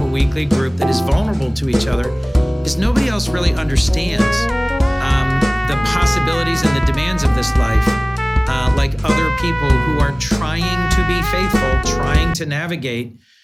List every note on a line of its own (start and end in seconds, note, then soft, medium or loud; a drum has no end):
0.00 0.47 D2 loud
0.00 0.61 F3 medium
0.00 0.61 C4 medium
0.00 0.61 E4 medium
0.00 0.61 G4 loud
0.20 kick loud
0.20 ride medium
0.40 ride soft
0.51 1.09 F2 loud
0.51 snare loud
0.51 hi-hat pedal medium
0.51 ride medium
0.81 1.05 F3 medium
0.81 1.05 C4 medium
0.81 1.06 E4 medium
0.81 1.06 G4 loud
0.81 ride medium
1.02 ride soft
1.11 1.70 D2 loud
1.11 kick medium
1.11 ride medium
1.32 snare soft
1.42 ride soft
1.63 ride soft
1.73 2.03 C2 medium
1.73 1.92 F4 medium
1.73 1.92 A4 medium
1.73 snare loud
1.73 hi-hat pedal soft
1.73 ride medium
1.93 2.04 G4 soft
1.93 2.04 B4 medium
1.93 kick medium
2.03 2.34 C2 medium
2.03 2.23 A4 medium
2.03 2.23 C5 medium
2.03 ride medium
2.23 2.53 B4 medium
2.23 2.53 D5 medium
2.23 ride soft
2.35 2.93 C#2 loud
2.35 2.81 E3 medium
2.35 2.81 B3 medium
2.35 2.81 D#4 medium
2.35 2.81 F#4 medium
2.35 kick loud
2.35 ride medium
2.65 ride medium
2.85 kick medium
2.96 3.54 B1 loud
2.96 snare loud
2.96 hi-hat pedal soft
2.96 ride medium
3.26 4.14 E3 medium
3.26 4.14 B3 medium
3.26 4.14 D#4 medium
3.26 4.14 F#4 medium
3.26 ride medium
3.46 kick loud
3.56 4.16 G#1 medium
3.56 ride medium
3.77 kick medium
3.87 4.09 F#3 medium
3.87 kick medium
3.87 ride medium
4.08 4.41 G#3 medium
4.08 ride soft
4.18 4.48 A#1 medium
4.18 4.52 C#5 loud
4.18 snare loud
4.18 hi-hat pedal medium
4.18 ride medium
4.39 4.52 A#3 medium
4.49 4.78 F1 medium
4.49 4.68 B3 medium
4.49 4.80 A#4 loud
4.49 ride medium
4.68 4.98 C#4 medium
4.68 ride soft
4.80 5.38 F#1 loud
4.80 5.75 F#4 loud
4.80 kick loud
4.80 crash medium
5.10 kick medium
5.10 ride medium
5.30 ride soft
5.41 5.99 A1 medium
5.41 snare loud
5.41 hi-hat pedal soft
5.41 ride medium
5.71 6.18 E3 medium
5.71 5.80 G#3 medium
5.71 6.18 B3 medium
5.71 6.18 G#4 medium
5.71 6.36 G#4 loud
5.71 ride medium
5.79 6.21 A3 medium
6.02 6.60 B1 loud
6.02 kick medium
6.02 ride medium
6.32 6.64 F#4 medium
6.32 ride medium
6.53 snare soft
6.53 ride soft
6.63 6.93 D#2 medium
6.63 6.97 E4 medium
6.63 snare loud
6.63 hi-hat pedal soft
6.63 ride medium
6.83 kick medium
6.94 7.23 G#1 medium
6.94 7.27 D#4 medium
6.94 ride medium
7.16 snare soft
7.24 7.83 A1 medium
7.24 7.63 D3 medium
7.24 7.63 B3 soft
7.24 7.63 C4 medium
7.24 7.63 G4 medium
7.24 8.17 G4 medium
7.24 kick loud
7.24 ride medium
7.55 kick loud
7.55 ride medium
7.75 kick medium
7.86 8.34 B1 loud
7.86 snare medium
7.86 hi-hat pedal soft
7.86 ride medium
8.16 8.50 A4 medium
8.16 ride medium
8.36 muted fingered electric bass stroke soft
8.36 kick loud
8.46 9.06 G1 medium
8.46 8.83 B4 medium
8.46 ride medium
8.67 kick medium
8.67 snare soft
8.77 kick medium
8.77 ride medium
8.97 snare soft
8.97 ride soft
9.08 9.38 B1 loud
9.08 9.42 C5 loud
9.08 snare loud
9.08 hi-hat pedal soft
9.08 ride medium
9.38 9.68 A#1 medium
9.38 10.31 B4 medium
9.38 ride medium
9.69 10.28 B1 loud
9.69 10.08 D#3 soft
9.69 10.08 A3 soft
9.69 10.08 B3 soft
9.69 10.08 F#4 medium
9.69 kick loud
9.69 ride medium
10.00 kick loud
10.00 ride medium
10.31 10.89 A1 loud
10.31 snare loud
10.31 hi-hat pedal medium
10.31 ride medium
10.61 11.25 F#4 loud
10.61 ride medium
10.91 11.50 G#1 loud
10.91 kick medium
10.91 ride medium
11.22 11.53 G#4 loud
11.22 ride soft
11.42 snare soft
11.42 ride soft
11.53 11.82 F#1 medium
11.53 11.82 F#4 loud
11.53 snare loud
11.53 hi-hat pedal soft
11.53 ride medium
11.72 kick medium
11.83 12.34 F#1 medium
11.83 12.34 E3 medium
11.83 12.34 A3 medium
11.83 12.34 B3 medium
11.83 12.34 F#4 loud
11.83 12.34 G#4 medium
11.83 ride medium
12.03 snare soft
12.03 ride soft
12.14 kick loud
12.14 ride medium